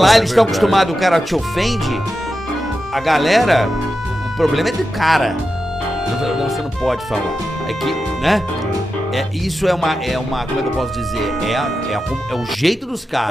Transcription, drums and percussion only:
0.05 kick, closed hi-hat
0.48 closed hi-hat
0.71 snare, closed hi-hat
1.14 closed hi-hat
1.38 kick, closed hi-hat
1.81 closed hi-hat
2.05 snare, closed hi-hat
2.48 closed hi-hat
2.72 kick, closed hi-hat
3.14 closed hi-hat
3.38 snare, closed hi-hat
3.81 closed hi-hat
4.05 kick, closed hi-hat
4.48 closed hi-hat
4.72 snare, closed hi-hat
5.14 closed hi-hat
5.39 kick, closed hi-hat
5.82 closed hi-hat
6.06 snare, closed hi-hat
6.48 closed hi-hat
6.72 kick, closed hi-hat
7.15 closed hi-hat
7.38 snare, closed hi-hat
7.81 closed hi-hat
8.05 kick, closed hi-hat
8.48 closed hi-hat
8.72 snare, closed hi-hat
9.15 closed hi-hat
9.39 kick, closed hi-hat
9.82 closed hi-hat
10.06 kick, snare, closed hi-hat
10.49 closed hi-hat
10.73 kick, closed hi-hat
11.16 closed hi-hat
11.40 snare, closed hi-hat
11.82 closed hi-hat
12.06 kick, closed hi-hat
12.49 closed hi-hat

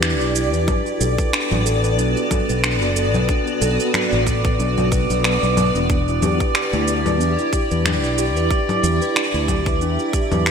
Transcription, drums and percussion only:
0.03 finger snap, shaker
0.21 shaker
0.35 shaker
0.54 shaker
0.68 kick, low conga, shaker
0.86 shaker
1.01 shaker
1.18 kick, shaker
1.33 finger snap, shaker
1.51 low conga, shaker
1.66 shaker
1.84 shaker
1.99 shaker
2.17 shaker
2.31 kick, low conga, shaker
2.49 shaker
2.64 finger snap, shaker
2.82 shaker
2.96 shaker
3.14 low conga, shaker
3.29 kick, shaker
3.47 shaker
3.62 shaker
3.80 shaker
3.94 finger snap, low conga, shaker
4.12 shaker
4.27 kick, shaker
4.45 kick, shaker
4.60 shaker
4.78 low conga, shaker
4.92 kick, shaker
5.10 shaker
5.24 finger snap, shaker
5.43 shaker
5.57 low conga, shaker
5.75 shaker
5.90 kick, shaker
6.08 shaker
6.22 low conga, shaker
6.40 kick, shaker
6.55 finger snap, shaker
6.73 shaker
6.88 shaker
7.06 low conga, shaker
7.21 shaker
7.39 shaker
7.53 kick, shaker
7.71 shaker
7.86 finger snap, low conga, shaker
8.04 shaker
8.18 shaker
8.37 shaker
8.51 kick, shaker
8.69 low conga, shaker
8.84 shaker
9.02 shaker
9.16 finger snap, shaker
9.34 shaker
9.48 kick, low conga, shaker
9.66 kick, shaker
9.81 shaker
9.99 shaker
10.13 kick, shaker
10.32 low conga, shaker
10.46 finger snap, shaker

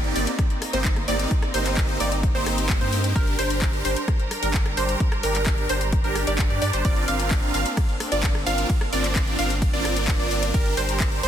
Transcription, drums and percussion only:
0.04 closed hi-hat
0.16 open hi-hat
0.27 closed hi-hat
0.39 kick, cross-stick, closed hi-hat
0.50 closed hi-hat
0.62 cross-stick, open hi-hat
0.73 closed hi-hat
0.85 kick, clap, closed hi-hat
0.96 cross-stick, closed hi-hat
1.08 open hi-hat
1.19 closed hi-hat
1.31 kick, closed hi-hat
1.42 cross-stick, closed hi-hat
1.54 open hi-hat
1.66 clap, closed hi-hat
1.77 kick, clap, closed hi-hat
1.89 closed hi-hat
2.00 open hi-hat
2.12 closed hi-hat
2.23 kick, closed hi-hat
2.35 closed hi-hat
2.46 cross-stick, open hi-hat
2.58 closed hi-hat
2.69 kick, clap, closed hi-hat
2.81 closed hi-hat
2.93 open hi-hat
3.04 closed hi-hat
3.16 kick, closed hi-hat
3.27 closed hi-hat
3.39 open hi-hat
3.50 closed hi-hat
3.62 kick, clap, closed hi-hat
3.73 closed hi-hat
3.85 open hi-hat
3.96 closed hi-hat
4.08 kick, cross-stick, closed hi-hat
4.20 closed hi-hat
4.31 cross-stick, open hi-hat
4.43 closed hi-hat
4.54 kick, clap, closed hi-hat
4.66 cross-stick, closed hi-hat
4.77 open hi-hat
4.89 closed hi-hat
5.00 kick, closed hi-hat
5.12 cross-stick, closed hi-hat
5.23 open hi-hat
5.35 clap, closed hi-hat
5.46 kick, clap, closed hi-hat
5.58 closed hi-hat
5.69 open hi-hat
5.81 closed hi-hat
5.92 kick, closed hi-hat
6.04 closed hi-hat
6.16 cross-stick, open hi-hat
6.27 closed hi-hat
6.39 kick, clap, closed hi-hat
6.50 closed hi-hat
6.62 open hi-hat
6.73 closed hi-hat
6.85 kick, closed hi-hat, ride
6.96 closed hi-hat
7.08 open hi-hat
7.20 closed hi-hat
7.31 kick, clap, closed hi-hat, ride
7.43 closed hi-hat
7.54 open hi-hat
7.66 closed hi-hat
7.77 kick, cross-stick, closed hi-hat, ride
7.89 closed hi-hat
8.00 cross-stick, open hi-hat
8.12 closed hi-hat
8.23 kick, clap, closed hi-hat, ride
8.35 cross-stick, closed hi-hat
8.47 open hi-hat
8.58 closed hi-hat
8.70 kick, closed hi-hat, ride
8.81 cross-stick, closed hi-hat
8.93 open hi-hat
9.04 clap, closed hi-hat
9.16 kick, clap, closed hi-hat, ride
9.27 closed hi-hat
9.39 open hi-hat
9.50 closed hi-hat
9.62 kick, closed hi-hat, ride
9.73 closed hi-hat
9.85 cross-stick, open hi-hat
9.96 closed hi-hat
10.08 kick, clap, closed hi-hat, ride
10.20 closed hi-hat
10.31 open hi-hat
10.43 closed hi-hat
10.54 kick, closed hi-hat, ride
10.66 closed hi-hat
10.77 open hi-hat
10.89 closed hi-hat
11.00 kick, clap, closed hi-hat, ride
11.12 closed hi-hat
11.23 open hi-hat

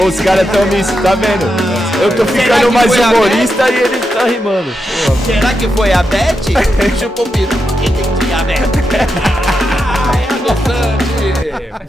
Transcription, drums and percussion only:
0.01 closed hi-hat
0.19 snare, closed hi-hat
0.28 closed hi-hat
0.36 closed hi-hat
0.45 snare
0.54 snare, closed hi-hat
0.62 snare
0.71 closed hi-hat
0.80 closed hi-hat
0.89 snare, closed hi-hat, open hi-hat
0.97 closed hi-hat
1.06 closed hi-hat
1.15 closed hi-hat
1.24 snare, closed hi-hat
1.41 closed hi-hat
1.58 snare, closed hi-hat
1.67 closed hi-hat
1.76 snare, closed hi-hat
1.84 snare
1.93 snare, closed hi-hat
2.02 closed hi-hat
2.11 closed hi-hat
2.19 snare, closed hi-hat
2.28 snare, closed hi-hat
2.37 snare
2.45 snare, closed hi-hat
2.63 snare, closed hi-hat
2.80 snare, closed hi-hat
2.98 snare, closed hi-hat
3.07 closed hi-hat
3.15 snare, closed hi-hat
3.24 snare
3.33 snare, closed hi-hat
3.41 snare
3.50 snare, closed hi-hat
3.59 closed hi-hat
3.68 snare, closed hi-hat
3.76 snare, closed hi-hat
3.85 snare, closed hi-hat
3.94 snare, closed hi-hat
4.03 snare, closed hi-hat
4.11 snare
4.20 snare, closed hi-hat
4.29 snare
5.07 kick, closed hi-hat, crash
5.16 snare, shaker
5.25 closed hi-hat, shaker
5.42 snare, closed hi-hat
5.51 shaker
5.59 snare, closed hi-hat, shaker
5.77 closed hi-hat
5.86 snare, closed hi-hat
5.94 kick, closed hi-hat, shaker
6.03 snare
6.12 snare, closed hi-hat
6.21 kick, snare
6.29 snare, closed hi-hat, shaker
6.38 closed hi-hat
6.47 kick, closed hi-hat, open hi-hat
6.55 closed hi-hat, shaker
6.64 closed hi-hat, shaker
6.73 closed hi-hat
6.82 snare, closed hi-hat
6.91 snare, shaker
6.99 closed hi-hat, shaker
7.16 closed hi-hat
7.25 snare, closed hi-hat
7.34 kick, snare, closed hi-hat, shaker
7.43 snare
7.51 snare, closed hi-hat
7.60 snare, closed hi-hat
7.69 closed hi-hat, shaker
7.78 snare, closed hi-hat
7.86 kick, closed hi-hat
7.95 snare, shaker
8.04 closed hi-hat, shaker
8.21 snare, closed hi-hat
8.30 shaker
8.39 snare, closed hi-hat, shaker
8.56 closed hi-hat
8.65 snare, closed hi-hat
8.74 kick, closed hi-hat, shaker
8.82 snare
8.91 snare, closed hi-hat
9.00 kick, snare
9.08 snare, closed hi-hat, shaker
9.17 closed hi-hat
9.26 kick, snare, closed hi-hat
9.35 closed hi-hat, shaker
9.43 snare, closed hi-hat, shaker
9.52 snare, closed hi-hat
9.61 snare, closed hi-hat
9.70 snare, shaker
9.78 kick, snare, closed hi-hat, shaker
9.96 closed hi-hat
10.04 snare, closed hi-hat
10.13 kick, snare, closed hi-hat, shaker
10.22 snare
10.30 snare, closed hi-hat
10.39 snare
10.48 closed hi-hat, shaker
10.57 snare, closed hi-hat
10.65 kick, closed hi-hat
10.74 snare, shaker
10.83 closed hi-hat, shaker
11.00 snare, closed hi-hat
11.09 shaker
11.18 snare, closed hi-hat, shaker
11.35 closed hi-hat

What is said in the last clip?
Ô, Os caras tão me. Tá vendo? Eu tô Será ficando que mais foi a humorista e ele tá rimando. Porra, mano. Será que foi a Beth? Chupou peru porque tem diabetes. Ah, é adoçante.